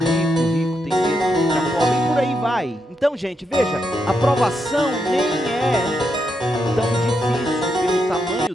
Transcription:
0.06 E3 C#5
0.36 B4
0.91 F#3 A#4
1.04 G#3
1.20 F#3
1.35 E3
1.50 D#3 A#4
1.65 C#3
1.80 B2 B3 D#4 B4
3.53 F#2 D#5
3.83 C#5
3.92 G#2
4.07 A#2
4.21 B2
4.37 C#3 B4
4.66 A#4
4.78 D#3
4.93 F3
5.05 F#3
5.18 F3 G#4
5.31 D#3
5.45 C#3
5.61 B2
5.73 C#3 A#4
5.86 D#3
6.00 C#3 B4
6.14 D#5
6.28 C#5
6.41 B2
6.54 A#2
6.66 G#2
6.81 A#2 C#5
6.94 A#4
7.09 B4
7.22 B2
7.34 C#3
7.46 D#3
7.62 F3 A#4
7.75 F#4
7.88 F#3 G#4
8.13 F3
8.27 F4
8.39 D#3 F#4

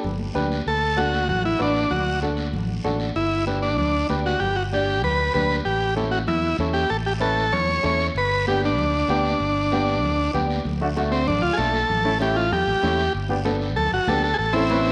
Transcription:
0.04 G1, low conga, long guiro
0.19 high conga
0.34 D2 D4 G4 B4, high conga, low conga, short guiro
0.52 short guiro
0.66 D2 A4, long guiro
0.96 D4 F#4 A4, high conga, short guiro
1.13 short guiro
1.29 A1 F#4, low conga, long guiro
1.44 E4, high conga
1.58 A1 D4 F#4 B4, high conga, short guiro
1.76 short guiro
1.90 D2 F#4, low conga, long guiro
2.21 D4 F#4 A4, high conga, short guiro
2.37 short guiro
2.53 A1, low conga, long guiro
2.69 high conga
2.84 A1 D4 F#4 A4, high conga, short guiro
3.00 short guiro
3.15 G1 E4, long guiro
3.47 D4 G4 B4, high conga, short guiro
3.62 D4, short guiro
3.78 D2 D4, low conga, long guiro
4.09 D2 D4 G4 B4, high conga, short guiro
4.26 F#4, short guiro
4.40 G1 G4, low conga, long guiro
4.56 F#4
4.73 D4 G4 D5, high conga, short guiro
4.90 short guiro
5.03 D2 B4, low conga, long guiro
5.34 D2 D4 G4 B4, high conga, low conga, short guiro
5.51 short guiro
5.65 A1 G4, long guiro
5.96 C#4 E4 A4, high conga, short guiro
6.11 F#4, short guiro
6.27 E2 E4, low conga, long guiro
6.58 E2 C#4 E4 A4, high conga, short guiro
6.74 G4, short guiro
6.89 A1 A4, long guiro
7.06 G4
7.20 C#4 E4 A4 B4, high conga, short guiro
7.37 short guiro
7.52 E2 C#5, low conga, long guiro
7.69 high conga
7.83 E2 C#4 E4 A4 C#5, high conga, short guiro
8.00 short guiro
8.15 G1 B4, long guiro
8.47 B3 D4 G4, high conga, short guiro
8.62 D4, short guiro
8.78 D2, low conga, long guiro
9.08 D2 B3 D4 G4, high conga, short guiro
9.25 short guiro
9.40 G1, long guiro
9.72 B3 D4 G4, high conga, short guiro
9.87 short guiro
10.02 D2, low conga, long guiro
10.33 D2 B3 D4 G4, high conga, low conga, short guiro
10.51 short guiro
10.65 D2, high conga, low conga, long guiro
10.81 A3 D4 F#4
10.97 A3 D4 F#4, high conga, short guiro
11.12 C4, short guiro
11.28 A1 D4, high conga, low conga, long guiro
11.42 D2 F4
11.53 G#4 A4
11.57 B1 A3 D4 A4, high conga, short guiro
11.74 short guiro
11.90 A1, high conga, low conga, long guiro
12.05 A3 C#4 E4
12.19 A3 C#4 E4 G4, high conga, short guiro
12.36 F4, short guiro
12.52 E2 G4, high conga, low conga, long guiro
12.67 A1, high conga
12.83 E2 A3 C#4 E4, high conga, short guiro
12.99 short guiro
13.14 G1, high conga, long guiro
13.29 B3 D4 G4, high conga
13.45 B3 D4 A4, high conga, short guiro
13.61 short guiro
13.76 D2 A4, high conga, low conga, long guiro
13.92 G1 F#4
14.07 D2 B3 D4 G4 A4, high conga, low conga, short guiro
14.23 A4, short guiro
14.34 G#4
14.39 A1 A4, high conga, long guiro
14.53 C4 C#4 E4 A4, high conga
14.70 C#4 E4 B4, high conga, short guiro
14.86 short guiro

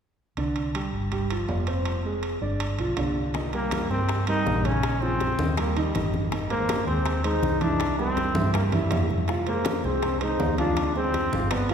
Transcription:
0.37 C2 D3 D4, high timbale
0.56 high timbale
0.75 G3 G4, high timbale
0.93 G1
1.12 G3 G4, high timbale
1.30 F3 F4, high timbale
1.49 F1, low timbale
1.67 C4 C5, high timbale
1.85 high timbale
2.05 G#3 G#4
2.23 high timbale
2.41 G1 D4 D5
2.60 high timbale
2.79 B1 F3 F4, high timbale
2.97 C2 D3 D4, high timbale, low timbale
3.34 D#3 D#4 D#5, high bongo, high conga, high timbale
3.53 G3 A#3 G4 A#4, high bongo, high conga, high timbale
3.71 high bongo, high conga, high timbale
3.90 G2 G3 C4 G4 A#4, high bongo, high conga
4.09 high bongo, high conga, high timbale
4.27 G3 D#4 G4 A#4, high conga, high timbale
4.46 A#1, high bongo, low bongo, high conga, low timbale
4.65 C#3 C#4 C#5, high bongo, high conga, high timbale
4.83 high bongo, high conga, high timbale
5.02 F3 C4 F4 G#4, high bongo, high conga
5.20 high bongo, high conga, high timbale
5.39 D#2 D#3 D#4 D#5, high bongo, high conga
5.57 G3 A#3 G4 A#4, high bongo, high conga, high timbale
5.76 D#3 G3 D#4 D#5, high conga, high timbale
5.94 G#1 D#3 D#4 D#5, high bongo, low bongo, high conga, high timbale
6.14 high bongo, high conga
6.32 D#3 D#4 D#5, high bongo, high conga, high timbale
6.50 G#3 A#3 G#4 C5, high bongo, high conga, high timbale
6.69 high bongo, high conga, high timbale
6.87 D#2 G#3 C4 G#4 C5, high bongo, high conga
7.06 high bongo, high conga, high timbale
7.24 G#3 D#4 G#4 C5, high conga, high timbale
7.42 C2, high bongo, low bongo, high conga
7.61 E3 D4 E4 E5, high bongo, high conga, high timbale
7.80 high bongo, high conga, high timbale
7.98 G3 C4 G4 A#4, high bongo, high conga
8.17 high bongo, high conga, high timbale
8.35 G2 E3 E4 E5, high bongo, high conga
8.54 G3 A#3 G4 A#4, high bongo, high conga, high timbale
8.72 E3 G3 E4 E5, high conga, high timbale
8.91 F2 E3 E4 E5, high bongo, low bongo, low conga, high timbale, low timbale
9.10 high bongo, low conga
9.28 F3 F4 F5, high bongo, high conga, high timbale
9.47 G#3 A#3 G#4 C5, high bongo, high conga, high timbale
9.65 high bongo, high conga, high timbale
9.84 C2 G#3 C4 G#4 C5, high bongo, high conga
10.02 high bongo, high conga, high timbale
10.21 G#3 D#4 G#4 C5, high conga, high timbale
10.39 D2, high bongo, low bongo, high conga, low timbale
10.58 F3 D4 F4 F5, high bongo, high conga, high timbale
10.77 high bongo, high conga, high timbale
10.95 G#3 C4 G#4 C5, high bongo, high conga
11.14 high bongo, high conga, high timbale
11.32 G1 F3 F4 F5, high bongo, high conga
11.51 B3 B4 D5, high bongo, high conga, high timbale
11.69 F3 G3 F4 F5, high conga, high timbale

